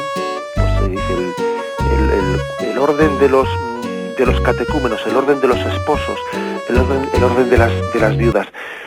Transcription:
0.00 0.38 C#5 loud
0.16 0.37 B3 medium
0.16 0.36 D4 soft
0.16 0.37 F#4 medium
0.16 0.37 A4 medium
0.36 0.57 D5 medium
0.56 0.83 G1 medium
0.56 0.77 B3 soft
0.56 0.78 D4 soft
0.56 0.77 F#4 soft
0.56 0.78 A4 soft
0.56 0.79 E5 medium
0.77 0.86 D5 medium
0.96 1.12 F#1 medium
0.96 1.18 C#5 loud
1.16 1.38 B4 medium
1.37 1.59 A#3 medium
1.37 1.59 C#4 soft
1.37 1.59 F#4 medium
1.37 1.60 A#4 medium
1.37 1.59 A#4 medium
1.58 1.80 C#5 medium
1.78 2.07 C2 loud
1.78 2.00 A#3 medium
1.78 2.00 C#4 soft
1.78 2.00 F#4 soft
1.78 2.21 A#4 medium
1.78 2.00 A#4 medium
2.19 2.34 C#2 medium
2.19 2.41 B4 loud
2.38 2.60 C#5 medium
2.58 2.81 G3 medium
2.58 2.81 C#4 medium
2.58 2.81 E4 soft
2.58 2.81 G4 medium
2.58 2.79 E5 medium
2.79 3.02 D5 medium
3.01 3.29 E2 medium
3.01 3.23 G3 soft
3.01 3.24 C#4 soft
3.01 3.24 E4 soft
3.01 3.23 G4 soft
3.01 3.23 C#5 loud
3.21 3.43 A4 medium
3.42 3.56 F#2 medium
3.42 3.76 A#4 medium
3.75 3.86 B4 medium
3.82 4.05 F#3 medium
3.82 4.05 A#3 soft
3.82 4.05 C#4 medium
3.82 4.05 F#4 medium
3.82 4.50 C#5 medium
4.25 4.54 C2 medium
4.25 4.48 F#3 medium
4.25 4.48 A#3 soft
4.25 4.48 C#4 soft
4.25 4.48 F#4 soft
4.47 4.69 A#4 medium
4.68 4.82 B1 medium
4.68 4.90 B4 loud
4.90 5.33 C#5 medium
5.09 5.31 B3 soft
5.09 5.31 C#4 medium
5.09 5.31 D4 soft
5.09 5.31 F#4 medium
5.33 5.53 D5 medium
5.51 5.79 F#2 medium
5.51 5.73 B3 medium
5.51 5.73 C#4 soft
5.51 5.73 D4 soft
5.51 5.73 F#4 medium
5.51 5.72 E5 medium
5.73 5.94 D5 medium
5.94 6.08 E2 medium
5.94 6.15 C#5 loud
6.15 6.35 B4 medium
6.33 6.55 G3 medium
6.33 6.55 B3 soft
6.33 6.55 E4 medium
6.33 6.55 F#4 medium
6.33 6.56 A4 medium
6.56 6.77 C#5 medium
6.74 7.03 E2 loud
6.74 6.96 G3 soft
6.74 6.96 B3 soft
6.74 6.96 E4 soft
6.74 6.96 F#4 soft
6.74 6.97 B4 medium
6.96 7.17 A4 medium
7.14 7.30 F#2 medium
7.14 7.49 F#3 medium
7.14 7.49 B3 medium
7.14 7.49 D4 medium
7.14 7.49 F#4 medium
7.14 7.38 B4 loud
7.38 7.80 C#5 medium
7.56 7.84 F#2 loud
7.56 7.78 A#3 medium
7.56 7.78 C#4 soft
7.56 7.78 E4 soft
7.56 7.78 F#4 medium
7.81 8.01 D5 medium
7.97 8.26 C#2 loud
7.97 8.19 A#3 soft
7.97 8.20 C#4 medium
7.97 8.19 E4 soft
7.97 8.20 F#4 medium
7.97 8.09 E5 medium
8.22 8.32 C#5 medium

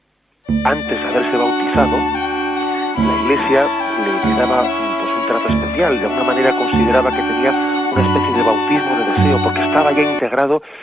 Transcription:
0.48 1.58 D2 soft
0.48 1.13 D5 soft
0.90 2.13 D4 soft
0.90 2.12 F#4 soft
1.12 1.31 E5 soft
1.32 1.73 F#5 soft
1.74 2.81 D2 soft
1.74 2.16 A5 soft
2.15 2.96 D4 soft
2.15 2.96 F#4 soft
2.15 2.58 G5 soft
2.56 2.96 F#5 soft
2.96 4.07 D2 soft
2.96 3.38 C#4 soft
2.96 3.38 E4 soft
2.96 3.41 B5 medium
3.39 4.63 C#4 soft
3.39 4.62 E4 soft
3.39 3.81 A5 soft
3.80 4.23 G5 soft
4.22 5.32 D2 soft
4.22 4.65 F#5 soft
4.63 5.47 C#4 soft
4.63 5.47 E4 soft
4.63 5.05 E5 soft
5.06 5.42 C#5 soft
5.40 5.48 E5 soft
5.47 6.56 D2 soft
5.47 6.10 D5 soft
5.90 7.12 D4 soft
5.90 7.10 F#4 soft
6.11 6.32 E5 soft
6.30 6.73 F#5 soft
6.72 7.79 D2 soft
6.72 7.14 A5 medium
7.13 7.94 D4 soft
7.13 7.93 F#4 soft
7.13 7.55 G5 soft
7.53 7.93 F#5 medium
7.93 9.00 F#2 soft
7.93 8.35 D4 soft
7.93 8.34 F#4 soft
7.93 8.36 B5 medium
8.35 9.55 D4 soft
8.35 9.54 F#4 soft
8.35 8.77 A5 soft
8.76 9.17 G5 medium
9.15 10.19 F#2 soft
9.15 9.58 F#5 medium
9.57 10.19 D4 soft
9.57 10.19 F#4 soft
9.57 9.95 E5 medium
9.96 10.19 D5 medium

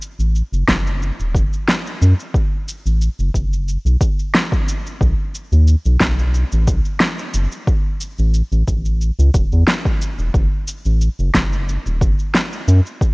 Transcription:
0.02 cabasa medium
0.19 0.42 A1 medium
0.19 cabasa soft
0.35 cabasa soft
0.52 0.63 F#1 loud
0.52 cabasa soft
0.68 1.11 F#1 medium
0.68 kick medium
0.68 snare medium
0.68 cabasa medium
0.87 cabasa soft
1.02 cabasa soft
1.20 1.36 D#1 medium
1.20 cabasa soft
1.34 1.47 F#1 loud
1.34 kick loud
1.34 cabasa medium
1.53 cabasa soft
1.68 snare medium
1.68 cabasa soft
1.87 cabasa soft
2.02 2.14 F#2 loud
2.02 cabasa medium
2.20 cabasa soft
2.35 kick loud
2.35 cabasa soft
2.69 cabasa medium
2.86 3.09 A1 medium
2.86 cabasa soft
3.02 cabasa soft
3.19 3.30 F#1 medium
3.19 cabasa soft
3.34 3.78 F#1 medium
3.34 kick medium
3.34 cabasa medium
3.53 cabasa soft
3.69 cabasa soft
3.85 3.97 B1 medium
3.85 cabasa soft
4.01 kick loud
4.01 cabasa medium
4.19 cabasa soft
4.35 snare medium
4.35 cabasa soft
4.52 kick loud
4.52 cabasa soft
4.68 cabasa medium
4.87 cabasa soft
5.01 5.14 B1 medium
5.01 kick loud
5.01 cabasa soft
5.35 cabasa medium
5.52 5.75 D#2 medium
5.52 cabasa soft
5.68 cabasa soft
5.85 5.97 B1 loud
5.85 cabasa soft
6.00 6.44 B1 medium
6.00 kick medium
6.00 snare medium
6.00 cabasa medium
6.19 cabasa soft
6.34 cabasa soft
6.52 6.69 A1 medium
6.52 cabasa soft
6.67 6.80 B1 loud
6.67 kick loud
6.67 cabasa medium
6.85 cabasa soft
7.00 snare medium
7.00 cabasa soft
7.19 cabasa soft
7.34 7.47 F#1 loud
7.34 cabasa medium
7.52 cabasa soft
7.67 kick loud
7.67 cabasa soft
8.01 cabasa medium
8.19 8.42 A1 medium
8.19 cabasa soft
8.34 cabasa soft
8.52 8.63 A1 medium
8.52 cabasa soft
8.67 9.11 A1 medium
8.67 kick medium
8.67 cabasa medium
8.85 cabasa soft
9.01 cabasa soft
9.19 9.30 C#2 medium
9.19 cabasa soft
9.34 9.47 E1 loud
9.34 kick loud
9.34 cabasa medium
9.52 9.63 E2 loud
9.52 cabasa soft
9.67 snare medium
9.67 cabasa soft
9.85 kick loud
9.85 cabasa soft
10.02 cabasa medium
10.19 10.30 E1 medium
10.19 cabasa soft
10.34 10.47 F#1 loud
10.34 kick loud
10.34 cabasa soft
10.68 cabasa medium
10.85 11.09 A1 medium
10.85 cabasa soft
11.01 cabasa soft
11.19 11.30 F#1 medium
11.19 cabasa soft
11.34 11.78 F#1 medium
11.34 kick medium
11.34 snare medium
11.34 cabasa medium
11.53 cabasa soft
11.69 cabasa soft
11.86 12.03 D#1 medium
11.86 cabasa soft
12.01 12.14 F#1 loud
12.01 kick loud
12.01 cabasa medium
12.19 cabasa soft
12.34 snare medium
12.34 cabasa soft
12.52 cabasa soft
12.68 12.80 F#2 loud
12.68 cabasa medium
12.86 cabasa soft
13.01 kick loud
13.01 cabasa soft

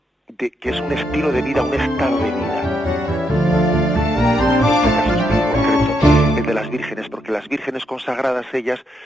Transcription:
0.65 0.74 D2 soft
0.65 1.28 F3 soft
0.65 1.29 F3 soft
0.65 2.00 A3 soft
0.65 1.95 D4 soft
0.65 0.75 D4 soft
0.65 1.34 F4 medium
0.65 0.74 A4 soft
0.65 1.08 A4 soft
0.65 1.29 D5 medium
0.65 1.29 F5 medium
0.89 0.97 D2 soft
0.89 0.97 D4 soft
0.89 0.97 A4 soft
1.11 1.19 D2 soft
1.11 1.19 D4 soft
1.11 1.19 A4 soft
1.11 1.55 D5 medium
1.33 1.41 D2 soft
1.33 1.41 A3 medium
1.33 1.55 A3 soft
1.33 1.41 D4 soft
1.33 1.56 A4 soft
1.33 1.41 A4 soft
1.33 1.39 F5 medium
1.33 1.55 A5 medium
1.54 1.63 D2 soft
1.54 1.62 D4 medium
1.54 1.62 D4 soft
1.54 1.65 D4 medium
1.54 1.63 A4 soft
1.54 2.41 A4 medium
1.54 1.79 D5 medium
1.54 1.61 A5 medium
1.54 1.76 D6 medium
1.76 1.84 D2 soft
1.76 1.98 C4 medium
1.76 1.84 D4 soft
1.76 1.84 A4 soft
1.76 1.98 C5 medium
1.76 1.82 A5 medium
1.76 1.98 C6 medium
1.97 2.06 E2 soft
1.97 3.28 G3 medium
1.97 2.19 C#4 medium
1.97 2.20 C#4 medium
1.97 2.06 C#4 soft
1.97 3.27 C#4 medium
1.97 2.06 G4 soft
1.97 2.09 C#5 medium
1.97 2.18 G5 medium
1.97 2.20 C#6 medium
2.19 2.28 E2 soft
2.19 2.42 B3 medium
2.19 2.28 C#4 soft
2.19 2.28 G4 soft
2.19 2.41 B4 medium
2.19 2.25 G5 medium
2.19 2.42 B5 medium
2.41 2.49 E2 medium
2.41 2.63 A3 medium
2.41 2.64 A3 medium
2.41 2.50 C#4 soft
2.41 2.50 G4 soft
2.41 2.64 A4 medium
2.41 3.30 C#5 medium
2.41 2.64 F#5 medium
2.41 2.64 A5 medium
2.63 2.72 E2 medium
2.63 2.73 G3 medium
2.63 2.72 G3 medium
2.63 2.72 C#4 soft
2.63 2.72 G4 soft
2.63 2.86 G4 medium
2.63 2.85 E5 medium
2.63 2.85 G5 medium
2.85 2.94 E2 medium
2.85 3.07 F#3 medium
2.85 2.94 C#4 medium
2.85 3.09 F#4 medium
2.85 2.94 G4 soft
2.85 3.07 D5 medium
2.85 3.07 F#5 medium
3.06 3.16 E2 medium
3.06 3.29 E3 medium
3.06 3.15 E3 medium
3.06 3.15 C#4 soft
3.06 3.31 E4 medium
3.06 3.15 G4 medium
3.06 3.29 C#5 medium
3.06 3.29 E5 medium
3.28 3.38 D2 medium
3.28 3.92 D3 medium
3.28 3.94 F3 medium
3.28 3.95 F3 medium
3.28 4.18 A3 medium
3.28 3.37 D4 medium
3.28 5.56 D4 medium
3.28 3.98 F4 medium
3.28 3.37 A4 medium
3.28 3.94 D5 medium
3.28 4.16 D5 medium
3.28 3.95 F5 medium
3.52 3.60 D2 medium
3.52 3.60 D4 medium
3.52 3.60 A4 medium
3.73 3.82 D2 medium
3.73 3.81 D4 medium
3.73 3.81 A4 medium
3.95 4.04 D2 medium
3.95 4.05 A3 medium
3.95 4.18 A3 medium
3.95 4.04 D4 medium
3.95 4.03 A4 medium
3.95 4.19 A4 medium
3.95 4.18 F5 medium
3.95 4.17 A5 medium
4.16 4.25 A#1 medium
4.16 4.63 G3 medium
4.16 4.39 A#3 medium
4.16 4.40 A#3 medium
4.16 4.26 D4 medium
4.16 4.25 G4 medium
4.16 4.39 A#4 medium
4.16 4.61 D5 medium
4.16 4.40 G5 medium
4.16 4.40 A#5 loud
4.39 4.48 A#1 medium
4.39 4.62 C4 medium
4.39 4.47 D4 medium
4.39 4.47 G4 medium
4.39 4.64 C5 medium
4.39 4.60 A5 medium
4.39 4.62 C6 loud
4.61 4.70 A1 medium
4.61 5.56 F3 medium
4.61 4.85 D4 medium
4.61 4.70 D4 medium
4.61 4.85 D4 loud
4.61 4.69 F4 medium
4.61 4.86 D5 loud
4.61 5.07 F5 medium
4.61 4.84 A5 loud
4.61 4.85 D6 loud
4.84 4.93 A1 medium
4.84 5.07 A3 medium
4.84 5.08 A3 medium
4.84 4.92 D4 medium
4.84 4.92 F4 medium
4.84 5.08 A4 medium
4.84 4.92 F5 medium
4.84 5.08 A5 loud
5.06 5.15 A1 medium
5.06 5.20 F3 medium
5.06 5.14 D4 medium
5.06 5.15 F4 medium
5.06 5.14 F4 medium
5.06 5.12 D5 medium
5.06 5.53 D5 medium
5.06 5.13 F5 loud
5.18 5.31 G3 medium
5.18 5.33 G4 medium
5.18 5.30 E5 medium
5.18 5.24 G5 medium
5.30 5.39 A1 medium
5.30 5.39 A3 medium
5.30 5.55 A3 medium
5.30 5.38 D4 medium
5.30 5.38 F4 medium
5.30 5.56 A4 medium
5.30 5.54 F5 medium
5.30 5.39 A5 loud
5.53 5.63 A1 medium
5.53 5.79 G3 medium
5.53 6.02 C#4 medium
5.53 5.62 E4 medium
5.53 5.79 E4 medium
5.53 5.62 G4 medium
5.53 6.01 C#5 medium
5.53 5.79 C#5 medium
5.53 6.01 A5 medium
5.53 6.02 C#6 loud
5.79 5.87 A1 medium
5.79 5.87 E4 medium
5.79 5.87 G4 medium
6.01 6.29 D2 medium
6.01 6.25 D3 medium
6.01 6.22 A3 medium
6.01 6.29 A3 medium
6.01 6.21 D4 medium
6.01 6.29 D4 medium
6.01 6.29 F4 medium
6.01 6.22 F4 medium
6.01 6.28 A4 medium
6.01 6.22 D5 medium
6.01 6.29 D5 medium
6.01 6.29 D6 medium

